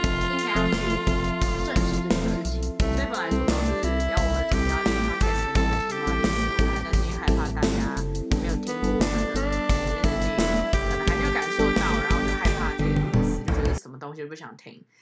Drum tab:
HH |xxxx-xxxxxxx-xxx|xxxx-xxxxxxx-xxx|xxxx-xxxxxxx-xxx|xxxx-xxxxxxx-xxx|
SD |----o-------o---|----o-------o---|----o-------o---|----o-------o---|
T1 |----------------|----------------|----------------|----------------|
T2 |----------------|----------------|----------------|----------------|
FT |----------------|----------------|----------------|----------------|
BD |o-----o-o-o-----|o-------o-o---o-|o-----o-o-o-----|o-------o-o---o-|

HH |xxxx-xxx--------|
SD |----o---o-------|
T1 |----------oo----|
T2 |------------o---|
FT |--------------oo|
BD |o-----o-o-------|